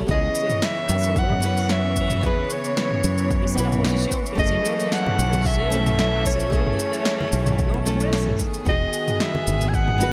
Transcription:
0.07 fretless electric bass C#2, string section C#3 E3 B3 C#5, nylon-string guitar B3 C#4 E4, kick, shaker
0.11 nylon-string guitar G#4, soprano saxophone D#5
0.35 shaker
0.50 mid tom, shaker
0.62 soprano saxophone E5, snare, shaker
0.89 fretless electric bass F#2, shaker
1.03 shaker
1.16 soprano saxophone F#5, kick, shaker
1.30 mid tom
1.40 nylon-string guitar B3 C#4 E4, shaker
1.46 nylon-string guitar B4
1.57 shaker
1.69 soprano saxophone E5, snare, shaker
1.96 kick, shaker
2.10 mid tom, shaker
2.21 nylon-string guitar B3 E4, kick, shaker
2.26 nylon-string guitar G#4, soprano saxophone B4
2.50 soprano saxophone C#5, shaker
2.64 shaker
2.77 snare, shaker
2.91 mid tom
3.04 fretless electric bass F#2, shaker
3.18 shaker
3.31 kick, shaker
3.55 fretless electric bass B1, nylon-string guitar B3 E4, shaker
3.60 nylon-string guitar B4
3.72 mid tom, shaker
3.85 snare, shaker
4.11 kick, shaker
4.26 shaker
4.35 fretless electric bass F#1, string section F#3 A3 C#4, nylon-string guitar A3 C#4 E4, kick, shaker
4.39 nylon-string guitar G#4, soprano saxophone D#5
4.65 shaker
4.80 shaker
4.92 soprano saxophone F#5, snare, shaker
5.06 mid tom, low conga
5.19 fretless electric bass B1, shaker
5.33 low conga, shaker
5.45 soprano saxophone E5, kick, shaker
5.70 nylon-string guitar A3 C#4 E4, high conga, shaker
5.75 nylon-string guitar A4
5.86 mid tom, shaker
5.99 soprano saxophone E5, snare, shaker
6.26 soprano saxophone C#5, kick, muted conga, shaker
6.40 shaker
6.50 nylon-string guitar A3 C#4 E4, kick, shaker
6.55 nylon-string guitar G#4
6.67 mid tom
6.79 shaker
6.93 shaker
7.05 snare, shaker
7.20 low conga
7.32 fretless electric bass B1, shaker
7.46 mid tom, low conga, shaker
7.59 kick, shaker
7.74 muted conga
7.85 nylon-string guitar A3 C#4 E4 A4, high conga, shaker
8.00 shaker
8.13 snare, shaker
8.27 mid tom
8.39 string section D#3 B3 G#4, kick, muted conga, shaker
8.54 shaker
8.65 fretless electric bass E1, nylon-string guitar D#3 B3 F#4, soprano saxophone D#5, kick, shaker
8.70 nylon-string guitar G#4
8.93 shaker
9.08 mid tom, shaker
9.20 soprano saxophone E5, snare, shaker
9.35 low conga
9.47 fretless electric bass G#1, shaker
9.61 low conga, shaker
9.69 soprano saxophone G#5
9.74 soprano saxophone F#5, kick, shaker
9.88 mid tom
9.98 nylon-string guitar B3 D#4 F#4, high conga, shaker
10.03 nylon-string guitar B4

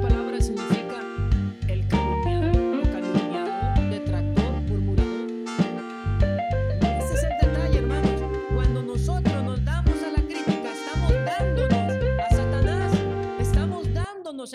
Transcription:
Already playing: clean electric guitar G4
0.09 reed electric piano A#3 F4 A#4, horn section F4 G4 C5, kick, ride
0.40 kick, ride
0.56 horn section F4 G4 A4
0.70 clean electric guitar F3 A#3 D4 G4, snare, ride
0.87 horn section F4 G4
1.01 ride
1.18 fingered electric bass G1
1.31 fingered electric bass G2, kick, ride
1.62 fingered electric bass G1, ride
1.92 fingered electric bass D2, clean electric guitar F3 A#3 D4 G4 A#4, snare, ride
2.23 fingered electric bass G1, clean electric guitar F4, ride
2.42 clean electric guitar F4
2.53 reed electric piano A#3 F4 C5, horn section F4 G4 A#4, kick, ride
2.73 clean electric guitar D4
2.84 kick, ride
3.01 horn section F4 G4 C5
3.14 clean electric guitar F3 A#3 D4 G4, snare, ride
3.32 horn section F4 G4 A4, clean electric guitar F4
3.45 clean electric guitar G4, ride
3.62 fingered electric bass G1
3.76 fingered electric bass G2, clean electric guitar D4, kick, ride
4.06 fingered electric bass G1, ride
4.37 fingered electric bass D2, clean electric guitar F3 A#3 D4 G4, snare, ride
4.67 fingered electric bass G1, ride
4.97 reed electric piano A#3 F4 A4, horn section F4 G4 A#4, kick, ride
5.29 ride
5.45 horn section F4 G4 A4
5.59 clean electric guitar F3 A#3 D4 G4, snare, ride
5.75 horn section F4 G4
5.90 ride
6.06 fingered electric bass G1
6.20 fingered electric bass G2, clean electric guitar D5, kick, ride
6.39 clean electric guitar F5
6.50 fingered electric bass G1, clean electric guitar C5, ride
6.70 clean electric guitar D5
6.81 fingered electric bass D2, clean electric guitar F3 A#3 D4 G4 F5, snare, ride
7.00 clean electric guitar C5
7.12 fingered electric bass A#1, clean electric guitar D5, ride
7.30 clean electric guitar F5
7.41 fingered electric bass C2, horn section C4 D#4 A#4, reed electric piano D4 D#4 A#4, clean electric guitar C5, kick, ride
7.73 clean electric guitar G4, kick, ride
7.88 horn section C4 D#4 G4
8.03 clean electric guitar A#3 D#4 G4, snare, ride
8.19 horn section C4 C5
8.34 ride
8.51 fingered electric bass C2
8.64 fingered electric bass C3, kick, ride
8.95 fingered electric bass C2, ride
9.25 fingered electric bass G2, clean electric guitar A#3 D#4 G4, snare, ride
9.56 fingered electric bass C2, ride
9.86 horn section C4 D#4 A#4, reed electric piano D4 D#4 G4, kick, ride
10.17 kick, ride
10.33 horn section C4 D#4 A#4
10.47 clean electric guitar A#3 D#4 G4, snare, ride
10.65 horn section C4 A#4
10.78 ride
10.95 fingered electric bass C2
11.09 fingered electric bass C3, clean electric guitar C5, kick, ride
11.27 clean electric guitar F5
11.40 fingered electric bass C2, clean electric guitar C5, ride
11.57 clean electric guitar C5
11.70 fingered electric bass G2, clean electric guitar A#3 D#4 G4 F5, snare, ride
11.89 clean electric guitar C5
12.01 fingered electric bass C2, clean electric guitar C5, ride
12.19 clean electric guitar F5
12.30 fingered electric bass G1, reed electric piano A#3 F4 A4, horn section A#3 F4 G4, clean electric guitar C5, kick, ride
12.62 clean electric guitar G4, kick, ride
12.78 horn section A#3 F4 G4
12.92 clean electric guitar F3 A#3 D4 G4, snare, ride
13.09 horn section A#3 F4 G4
13.23 ride
13.40 fingered electric bass G1
13.53 fingered electric bass G2, kick, ride
13.84 fingered electric bass G1, ride

